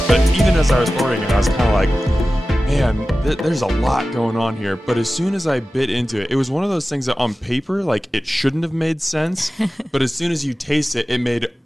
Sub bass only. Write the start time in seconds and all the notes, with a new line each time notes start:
0.09 A1
0.39 F1
1.29 E1
1.59 F1
2.07 D1
2.49 E1
3.09 F1
3.69 A#1